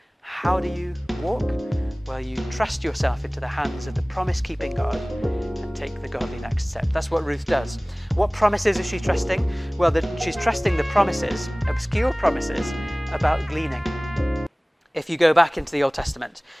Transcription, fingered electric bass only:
0.45 1.06 C#2 medium
1.09 1.57 A#1 medium
1.72 2.33 G#1 medium
2.37 2.67 C2 medium
2.69 2.99 C2 medium
3.01 3.61 C#2 medium
3.64 4.25 C2 medium
4.28 4.89 G#1 medium
4.92 5.22 F1 medium
5.24 6.16 F#1 medium
6.20 6.80 F1 medium
6.83 7.44 C#2 medium
7.48 7.78 A#1 medium
7.80 8.10 F1 medium
8.11 8.72 F#1 medium
8.75 9.36 A#1 medium
9.38 9.99 C#2 medium
10.03 10.33 A#1 medium
10.35 10.65 C2 medium
10.66 11.27 C#2 loud
11.30 11.91 A#1 medium
11.93 12.54 G#1 medium
12.59 12.89 C2 medium
12.90 13.20 C2 medium
13.21 13.82 C#2 medium
13.86 14.47 C2 medium

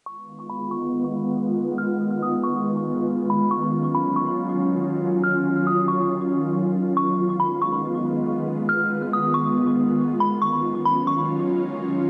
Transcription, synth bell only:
0.06 0.47 C#6 loud
0.49 0.70 B5 medium
0.71 0.91 C#6 medium
1.78 2.19 F6 loud
2.23 2.43 D#6 medium
2.43 2.64 C#6 medium
3.30 3.50 B5 medium
3.51 3.92 C#6 medium
3.95 4.15 B5 medium
4.16 4.37 C#6 medium
5.24 5.64 F6 loud
5.67 5.87 D#6 medium
5.88 6.09 C#6 medium
6.97 7.37 C#6 loud
7.40 7.60 B5 medium
7.62 7.82 C#6 medium
8.69 9.10 F6 loud
9.13 9.33 D#6 medium
9.34 9.55 C#6 medium
10.20 10.41 B5 medium
10.42 10.82 C#6 medium
10.85 11.06 B5 medium
11.07 11.27 C#6 medium

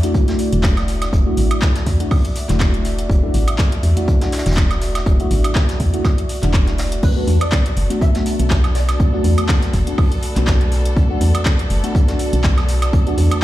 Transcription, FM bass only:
0.53 1.09 E1 loud
1.13 1.23 E1 loud
1.37 1.48 A1 loud
1.87 1.97 E2 medium
2.49 3.06 E1 loud
3.10 3.20 E1 loud
3.34 3.45 A1 loud
3.83 3.94 E2 medium
4.46 5.02 E1 loud
5.06 5.17 E1 loud
5.31 5.41 A1 loud
5.80 5.91 E2 medium
6.43 6.99 E1 loud
7.03 7.14 B1 loud
7.27 7.38 E2 loud
7.77 7.87 F#1 medium
8.40 8.96 B1 loud
9.00 9.10 B1 loud
9.24 9.35 E2 loud
9.74 9.84 F#1 medium
10.36 10.93 B1 loud
10.96 11.07 B1 loud
11.21 11.32 E2 loud
11.70 11.81 F#1 medium
12.33 12.89 B1 loud
12.93 13.04 B1 loud
13.18 13.28 E2 loud

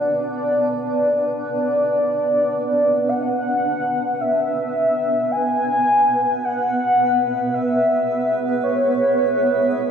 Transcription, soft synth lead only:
0.00 0.85 D5 medium
0.87 3.10 D5 loud
3.09 4.22 F#5 loud
4.21 5.33 E5 medium
5.31 6.46 G#5 loud
6.44 7.55 F#5 loud
7.54 8.63 E5 loud
8.64 9.90 C#5 medium

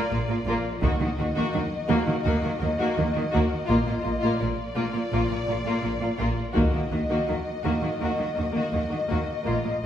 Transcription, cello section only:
0.10 0.18 A#2 soft
0.29 0.36 A#2 soft
0.45 0.53 A#2 medium
0.81 0.88 D#3 medium
1.00 1.07 D#3 soft
1.17 1.24 D#3 soft
1.35 1.42 D#3 medium
1.53 1.61 D#3 soft
1.90 1.97 D#3 medium
2.07 2.14 D#3 soft
2.25 2.33 D#3 soft
2.44 2.51 D#3 soft
2.62 2.69 D#3 soft
2.80 2.87 D#3 medium
2.98 3.05 D#3 soft
3.16 3.23 D#3 soft
3.34 3.41 D#3 medium
3.70 3.77 A#2 medium
3.88 3.95 A#2 soft
4.05 4.12 A#2 soft
4.23 4.30 A#2 medium
4.41 4.48 A#2 soft
4.76 4.83 A#2 soft
4.94 5.01 A#2 soft
5.12 5.19 A#2 soft
5.30 5.37 A#2 soft
5.47 5.55 A#2 soft
5.64 5.72 A#2 soft
5.82 5.90 A#2 soft
6.01 6.09 A#2 soft
6.20 6.27 A#2 medium
6.54 6.62 D#3 soft
6.73 6.81 D#3 soft
6.92 6.99 D#3 soft
7.09 7.17 D#3 soft
7.28 7.35 D#3 soft
7.64 7.71 D#3 soft
7.82 7.90 D#3 soft
8.01 8.08 D#3 soft
8.18 8.26 D#3 soft
8.37 8.44 D#3 soft
8.56 8.63 D#3 soft
8.73 8.80 D#3 soft
8.92 8.99 D#3 soft
9.10 9.18 D#3 soft
9.46 9.54 A#2 soft
9.65 9.72 A#2 soft

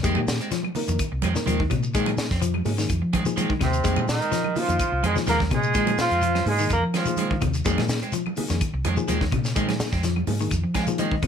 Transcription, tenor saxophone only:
3.63 4.06 C3 medium
4.11 4.60 D#3 medium
4.59 5.05 F3 medium
5.07 5.17 G#3 medium
5.30 5.40 A#3 loud
5.55 5.98 G#3 medium
6.01 6.45 F3 medium
6.49 6.70 G#3 medium
6.73 6.83 A#3 medium
6.96 7.40 F3 medium

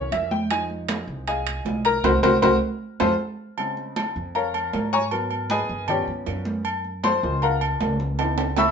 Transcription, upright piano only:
0.00 0.28 E3 medium
0.00 0.29 A#3 medium
0.00 0.29 C#4 medium
0.00 0.12 C#5 medium
0.12 0.31 E5 medium
0.31 0.50 G5 medium
0.50 2.00 F3 medium
0.50 2.00 G#3 medium
0.50 2.01 D#4 medium
0.50 0.62 G#5 medium
1.28 1.82 G#4 medium
1.28 1.82 D#5 medium
1.28 1.82 F5 medium
1.28 1.81 G#5 medium
1.85 2.03 A#4 loud
1.85 2.04 A#5 loud
2.04 2.17 F#4 medium
2.04 2.17 A#4 medium
2.04 2.17 C5 loud
2.23 2.36 F#4 loud
2.23 2.36 A#4 loud
2.23 2.36 C5 loud
2.42 2.55 F#4 loud
2.42 2.55 A#4 loud
2.42 2.55 C5 loud
3.00 3.13 F4 medium
3.00 3.13 A4 loud
3.00 3.13 C5 loud
3.57 4.13 C#3 medium
3.57 4.13 G#3 soft
3.57 4.13 C4 medium
4.35 4.89 A#4 medium
4.35 4.89 C#5 medium
4.35 4.89 F5 medium
4.35 4.89 A#5 medium
4.93 5.05 C#5 medium
4.93 5.05 G#5 medium
4.93 5.05 A#5 medium
4.93 5.04 C#6 loud
5.11 5.85 F#3 medium
5.11 5.85 B3 medium
5.11 5.85 A#4 medium
5.51 5.87 G#4 medium
5.51 5.86 B4 medium
5.51 5.86 D#5 medium
5.51 5.86 G#5 medium
5.88 6.62 F3 medium
5.88 6.62 B3 medium
5.88 6.62 C#4 medium
5.88 6.08 G4 medium
5.88 6.08 C#5 medium
5.88 6.08 D5 medium
5.88 6.08 G5 medium
7.04 7.40 C5 medium
7.04 7.40 C6 loud
7.23 8.15 G#3 medium
7.23 8.15 A#3 medium
7.23 8.15 F4 medium
7.43 7.61 A#4 medium
7.43 7.61 F5 medium
7.43 7.61 F#5 medium
7.43 7.61 A#5 medium
8.19 8.45 E3 medium
8.19 8.45 B3 soft
8.19 8.45 D#4 medium
8.58 8.71 E5 medium
8.58 8.71 B5 medium
8.58 8.71 C#6 medium
8.58 8.71 E6 loud

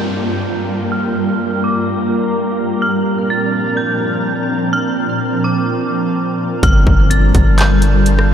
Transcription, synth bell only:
0.00 0.88 G6 medium
0.92 1.59 F6 loud
1.64 2.79 D6 medium
2.82 3.27 F6 medium
3.30 3.75 A6 medium
3.77 4.68 G6 medium
4.73 5.40 F6 medium
5.44 6.12 D6 medium
6.63 7.08 F6 loud
7.10 7.55 A6 medium
7.58 8.33 G6 medium

